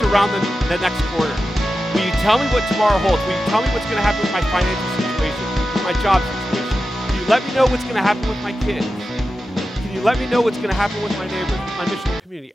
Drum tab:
CC |--------|x-------|--------|x-------|
RD |--------|--------|--------|--------|
HH |oooooooo|-ooooooo|oooooooo|-ooooooo|
SD |--o---o-|--o---o-|--o---o-|--o---o-|
BD |o--o-o-o|o--o-o-o|o--o-o-o|o--o-o-o|

CC |--------|x-------|--------|x-------|
RD |--------|--------|--------|-xxxxxxx|
HH |ooooooo-|-ooooooo|ooooooo-|--------|
SD |--o---oo|--o--oo-|--o---oo|--o---o-|
BD |o--o-o--|o--o-o--|o--o-o--|o---o--o|